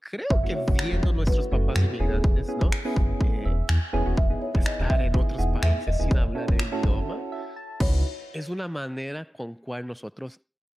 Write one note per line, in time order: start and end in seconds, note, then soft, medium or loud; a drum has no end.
0.30 0.47 F#1 loud
0.30 0.55 E5 loud
0.30 kick loud
0.43 0.60 A3 medium
0.43 0.60 C#4 medium
0.43 0.60 E4 medium
0.43 0.60 F#4 medium
0.55 1.23 C#5 medium
0.67 0.76 F#1 medium
0.67 1.10 A3 medium
0.67 1.10 C#4 medium
0.67 1.10 E4 medium
0.67 1.11 F#4 medium
0.67 kick medium
0.79 finger snap loud
0.92 1.00 E1 medium
1.03 kick medium
1.16 1.33 F#1 medium
1.27 1.45 A3 medium
1.27 1.45 C#4 medium
1.27 1.45 E4 medium
1.27 1.45 F#4 medium
1.27 1.38 B4 medium
1.27 kick medium
1.51 1.68 F#1 loud
1.51 1.95 A3 medium
1.51 1.95 C#4 medium
1.51 1.95 E4 medium
1.51 1.95 F#4 medium
1.51 2.01 A4 medium
1.76 1.85 F#2 loud
1.76 finger snap loud
2.00 2.09 E1 loud
2.00 2.39 B3 medium
2.00 2.39 C#4 medium
2.00 2.39 E4 medium
2.00 3.89 G#4 medium
2.00 2.39 G#4 medium
2.13 2.21 D#1 medium
2.24 2.41 E1 loud
2.24 kick loud
2.48 2.74 B3 medium
2.48 2.74 C#4 medium
2.48 2.74 E4 medium
2.48 2.74 G#4 medium
2.61 2.69 E1 medium
2.61 kick medium
2.72 finger snap loud
2.85 3.54 B3 medium
2.85 3.54 C#4 medium
2.85 3.54 E4 medium
2.85 3.54 G#4 loud
2.96 3.13 F#1 medium
2.96 kick loud
3.21 kick medium
3.45 3.62 E1 medium
3.45 3.68 E5 medium
3.69 3.78 E2 loud
3.69 4.14 G#5 medium
3.69 finger snap loud
3.93 4.02 E1 medium
3.93 4.02 B3 loud
3.93 4.02 C#4 medium
3.93 4.02 E4 medium
3.93 4.03 G#4 loud
4.06 4.14 D#1 medium
4.06 4.17 B3 medium
4.06 4.17 C#4 medium
4.06 4.17 E4 medium
4.06 4.18 F#4 medium
4.17 4.34 E1 loud
4.17 4.40 E5 medium
4.17 kick loud
4.30 4.47 B3 medium
4.30 4.47 D#4 medium
4.30 4.47 E4 medium
4.30 4.47 G#4 medium
4.42 4.52 C#5 medium
4.54 4.63 E1 loud
4.54 4.97 B3 medium
4.54 4.97 D#4 medium
4.54 4.97 E4 medium
4.54 4.97 G#4 medium
4.54 kick medium
4.66 4.91 D#5 medium
4.66 finger snap loud
4.79 4.87 D#1 medium
4.90 5.40 E5 medium
4.90 kick medium
5.03 5.20 E1 medium
5.14 5.32 B3 medium
5.14 5.32 D#4 medium
5.14 5.32 E4 medium
5.14 5.32 G#4 medium
5.14 kick medium
5.38 5.55 E1 loud
5.38 5.82 B3 medium
5.38 5.82 D#4 medium
5.38 5.82 E4 medium
5.38 5.82 G#4 medium
5.38 5.63 F#5 loud
5.63 5.72 E2 loud
5.63 5.88 E5 medium
5.63 finger snap loud
5.87 5.96 E1 medium
5.87 6.12 D#5 medium
5.99 6.08 D#1 medium
5.99 6.11 B3 medium
5.99 6.11 D#4 medium
5.99 6.11 E4 medium
5.99 6.11 G#4 medium
6.11 6.28 E1 loud
6.11 7.52 C#5 medium
6.11 kick loud
6.35 6.61 C#4 medium
6.35 6.61 E4 medium
6.35 6.61 F#4 medium
6.35 6.61 A4 medium
6.48 6.56 E1 loud
6.48 kick medium
6.59 finger snap loud
6.72 7.41 C#4 medium
6.72 7.41 E4 medium
6.72 7.41 F#4 medium
6.72 7.41 A4 loud
6.83 7.00 F#1 medium
6.83 kick medium
7.32 7.55 E5 medium
7.56 7.79 A5 medium
7.80 8.03 C#2 loud
7.80 8.03 D#4 medium
7.80 8.03 E4 medium
7.80 8.03 F#4 medium
7.80 8.03 B4 medium
7.80 8.03 C#5 medium
7.80 kick loud
7.80 crash medium